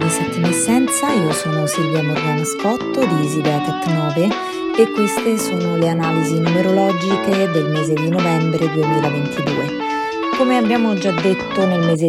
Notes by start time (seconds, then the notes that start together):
0.01 A1 C#4 A4, kick, crash
0.23 closed hi-hat
0.44 E4 B4, snare, closed hi-hat
0.66 E4, closed hi-hat
0.88 C#5, closed hi-hat
1.09 A2 F#4, closed hi-hat
1.30 G4 D5, snare, closed hi-hat
1.52 F#4, closed hi-hat
1.74 E4 C#5, snare, closed hi-hat
1.95 C#4 B4, closed hi-hat
2.16 B3 A4, snare, closed hi-hat
2.38 C#4, closed hi-hat
2.59 G4, closed hi-hat
2.80 A1 E4, kick, closed hi-hat
3.02 B1 C#4 F#4, kick, closed hi-hat
3.23 closed hi-hat
3.45 D4 F#4, snare, closed hi-hat
3.66 D4, closed hi-hat
3.88 E4, closed hi-hat
4.10 E4, closed hi-hat
4.31 F#4, snare, closed hi-hat
4.52 E4, closed hi-hat
4.74 D4 G4, closed hi-hat
4.96 C#4 A4, closed hi-hat
5.17 B3, snare, closed hi-hat
5.39 A1 C#4, closed hi-hat
5.60 closed hi-hat
5.82 B1 E4, kick, closed hi-hat
6.03 A1 C#4 A4, kick, closed hi-hat
6.25 closed hi-hat
6.46 E4 B4, snare, closed hi-hat
6.68 E4, closed hi-hat
6.89 C#5, closed hi-hat
7.11 A2 F#4, closed hi-hat
7.33 G4 D5, snare, closed hi-hat
7.54 F#4, closed hi-hat
7.76 E4 C#5, closed hi-hat
7.97 C#4 B4, closed hi-hat
8.18 B3 A4, snare, closed hi-hat
8.40 C#4, closed hi-hat
8.61 G4, closed hi-hat
8.83 A1 E4 A4, kick, closed hi-hat
9.04 B1 C#4 B4, kick, closed hi-hat
9.26 kick, closed hi-hat
9.37 C#5
9.47 D4 B4, snare, closed hi-hat
9.68 D4, kick, closed hi-hat
9.81 A4
9.90 closed hi-hat
10.12 E4, closed hi-hat
10.23 C#5
10.33 F#4, snare, closed hi-hat
10.54 E4, closed hi-hat
10.65 B4
10.75 D4, kick, closed hi-hat
10.97 C#4, closed hi-hat
11.08 A4
11.18 B3 B4, snare, closed hi-hat
11.39 A1 C#4, closed hi-hat
11.51 C#5
11.61 F#1 D5, closed hi-hat
11.83 A1 E4, closed hi-hat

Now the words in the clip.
di Settima Essenza, io sono Silvia Morgana Scotto di Isideatet 9 e queste sono le analisi numerologiche del mese di novembre 2022. Come abbiamo già detto nel mese